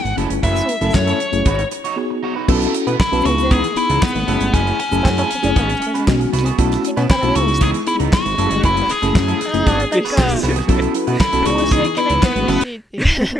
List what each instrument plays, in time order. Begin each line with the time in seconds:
Already playing: lead electric guitar G#5
0.05 analog synth bass G#1, muted clean electric guitar stroke, closed hi-hat
0.17 analog synth bass F#1, tine electric piano A3 C#4 E4 G#4, clean electric guitar C#4 E4 A4, closed hi-hat
0.30 analog synth bass G1, muted clean electric guitar stroke, closed hi-hat
0.43 analog synth bass F#1, clean electric guitar C#4 E4 B4, lead electric guitar E5, kick, closed hi-hat
0.56 closed hi-hat
0.68 muted clean electric guitar stroke, closed hi-hat
0.81 analog synth bass F#1, tine electric piano A3 C#4 E4 A4, clean electric guitar C#4 E4 A4, closed hi-hat
0.94 analog synth bass F#2, lead electric guitar C#5, muted clean electric guitar stroke, kick, snare, clap
1.07 clean electric guitar C#4 E4 A4, closed hi-hat
1.20 muted clean electric guitar stroke, closed hi-hat
1.32 analog synth bass F#1, tine electric piano A3 C#4 E4 G#4, muted clean electric guitar stroke, closed hi-hat
1.46 analog synth bass G#1, clean electric guitar D#4 F#4 B4, kick, closed hi-hat
1.59 muted clean electric guitar stroke, closed hi-hat
1.71 muted clean electric guitar stroke, closed hi-hat
1.84 clean electric guitar D#4 F#4 C#5, closed hi-hat
1.96 tine electric piano B3 D#4 F#4 G#4, muted clean electric guitar stroke
2.10 muted clean electric guitar stroke
2.23 clean electric guitar D#4 F#4 C#5
2.36 clean electric guitar D#4 F#4 B4
2.48 analog synth bass B1, clean electric guitar B3 E4 A4, tine electric piano C#4 E4 F#4 A4, kick, crash
2.62 closed hi-hat
2.74 muted clean electric guitar stroke, closed hi-hat
2.87 analog synth bass B2, clean electric guitar B3 E4 B4, closed hi-hat
2.99 lead electric guitar E4, muted clean electric guitar stroke, kick, snare, clap
3.12 analog synth bass B1, clean electric guitar B3 E4 A4, tine electric piano C#4 E4 F#4 B4, closed hi-hat
3.25 analog synth bass C#2, tine electric piano B3 D#4 E4 G#4, lead electric guitar F#4, muted clean electric guitar stroke, closed hi-hat
3.38 muted clean electric guitar stroke, closed hi-hat
3.51 clean electric guitar E3 B3 D#4, lead electric guitar G#4, kick, closed hi-hat
3.64 muted clean electric guitar stroke, closed hi-hat
3.76 tine electric piano B3 D#4 E4 G#4, lead electric guitar E4, muted clean electric guitar stroke, closed hi-hat
3.89 analog synth bass C#2, clean electric guitar E3 B3 D#4, closed hi-hat
4.02 lead electric guitar B3, kick, snare, clap
4.15 analog synth bass G#1, muted clean electric guitar stroke, closed hi-hat
4.27 analog synth bass F#1, tine electric piano A3 C#4 E4 G#4, clean electric guitar C#4 E4 A4, closed hi-hat
4.40 analog synth bass G1, muted clean electric guitar stroke, closed hi-hat
4.53 analog synth bass F#1, clean electric guitar C#4 E4 B4, lead electric guitar C#4, kick, closed hi-hat
4.67 closed hi-hat
4.79 lead electric guitar C#4, muted clean electric guitar stroke, closed hi-hat
4.91 analog synth bass F#1, tine electric piano A3 C#4 E4 G#4, clean electric guitar C#4 E4 A4, closed hi-hat
5.05 analog synth bass F#2, muted clean electric guitar stroke, kick, snare, clap
5.17 clean electric guitar C#4 E4 A4, closed hi-hat
5.30 muted clean electric guitar stroke, closed hi-hat
5.43 analog synth bass F#1, tine electric piano A3 C#4 E4 G#4, muted clean electric guitar stroke, closed hi-hat
5.56 analog synth bass G#1, clean electric guitar B3 F#4 G#4, kick, closed hi-hat
5.69 muted clean electric guitar stroke, closed hi-hat
5.81 muted clean electric guitar stroke, closed hi-hat
5.94 clean electric guitar B3 F#4 B4, closed hi-hat
6.07 analog synth bass B1, tine electric piano G#3 B3 D#4 F#4, muted clean electric guitar stroke, kick, snare, clap
6.20 muted clean electric guitar stroke, closed hi-hat
6.33 analog synth bass C2, clean electric guitar B3 F#4 B4, closed hi-hat
6.45 clean electric guitar B3 F#4 G#4, closed hi-hat
6.58 analog synth bass B1, tine electric piano A3 C#4 E4 F#4, clean electric guitar B3 E4 A4, kick, closed hi-hat
6.72 closed hi-hat
6.84 muted clean electric guitar stroke, closed hi-hat
6.96 analog synth bass B2, clean electric guitar B3 E4 B4, closed hi-hat
7.09 lead electric guitar E4, muted clean electric guitar stroke, kick, snare, clap
7.22 analog synth bass B1, tine electric piano A3 C#4 E4 F#4, clean electric guitar B3 E4 A4, closed hi-hat
7.35 analog synth bass C#2, tine electric piano B3 D#4 E4 G#4, lead electric guitar F#4, muted clean electric guitar stroke, closed hi-hat
7.48 muted clean electric guitar stroke, closed hi-hat
7.61 clean electric guitar E3 B3 D#4, lead electric guitar G#4, kick, closed hi-hat
7.74 muted clean electric guitar stroke, closed hi-hat
7.86 tine electric piano B3 D#4 E4 G#4, lead electric guitar E4, muted clean electric guitar stroke, closed hi-hat
7.99 analog synth bass C#2, clean electric guitar E3 B3 D#4, closed hi-hat
8.13 lead electric guitar F#4, kick, snare, clap
8.25 analog synth bass G#1, muted clean electric guitar stroke, closed hi-hat
8.38 analog synth bass F#1, tine electric piano A3 C#4 E4 G#4, clean electric guitar C#4 E4 A4, closed hi-hat
8.51 analog synth bass G1, muted clean electric guitar stroke, closed hi-hat
8.63 analog synth bass F#1, clean electric guitar C#4 E4 B4, lead electric guitar E4, kick, closed hi-hat
8.77 closed hi-hat
8.89 lead electric guitar G#4, muted clean electric guitar stroke, closed hi-hat
9.02 analog synth bass F#1, tine electric piano A3 C#4 E4 G#4, clean electric guitar C#4 E4 A4, closed hi-hat
9.15 analog synth bass F#2, muted clean electric guitar stroke, kick, snare, clap
9.28 clean electric guitar C#4 E4 A4, closed hi-hat
9.41 muted clean electric guitar stroke, closed hi-hat
9.53 analog synth bass F#1, tine electric piano A3 C#4 E4 G#4, muted clean electric guitar stroke, closed hi-hat
9.66 analog synth bass G#1, clean electric guitar B3 F#4 G#4, kick, closed hi-hat
9.79 muted clean electric guitar stroke, closed hi-hat
9.92 muted clean electric guitar stroke, closed hi-hat
10.05 clean electric guitar B3 F#4 B4, closed hi-hat
10.17 analog synth bass B1, tine electric piano B3 D#4 F#4 G#4, muted clean electric guitar stroke, kick, snare, clap
10.30 muted clean electric guitar stroke, closed hi-hat
10.43 analog synth bass C2, clean electric guitar B3 F#4 B4, open hi-hat
10.56 clean electric guitar B3 F#4 G#4, closed hi-hat
10.69 analog synth bass B1, analog polysynth F#3 E4 A4, clean electric guitar B3 E4 A4, tine electric piano C#4 E4 F#4 A4, kick, closed hi-hat
10.82 closed hi-hat
10.94 analog polysynth F#3 E4 B4, muted clean electric guitar stroke, closed hi-hat
11.07 analog synth bass B2, clean electric guitar B3 E4 B4, closed hi-hat
11.20 analog polysynth F#3 E4 A4, lead electric guitar E4, muted clean electric guitar stroke, kick, snare, clap
11.32 analog synth bass B1, clean electric guitar B3 E4 A4, tine electric piano C#4 E4 F#4 A4, closed hi-hat
11.45 analog synth bass C#2, analog polysynth E3 D#4 G#4, tine electric piano B3 D#4 E4 G#4, lead electric guitar F#4, muted clean electric guitar stroke, closed hi-hat
11.58 muted clean electric guitar stroke, closed hi-hat
11.71 clean electric guitar E3 B3 D#4, lead electric guitar G#4, kick, closed hi-hat
11.84 muted clean electric guitar stroke, closed hi-hat
11.97 tine electric piano B3 D#4 E4 B4, lead electric guitar E4, muted clean electric guitar stroke, closed hi-hat
12.10 analog synth bass C#2, clean electric guitar E3 B3 D#4, closed hi-hat
12.23 lead electric guitar B3, kick, snare, clap
12.35 analog synth bass G#1, analog polysynth C#3 A3 F#4, muted clean electric guitar stroke, closed hi-hat
12.48 analog synth bass F#1, tine electric piano A3 C#4 E4 G#4, lead electric guitar B3, clean electric guitar C#4 E4 A4, closed hi-hat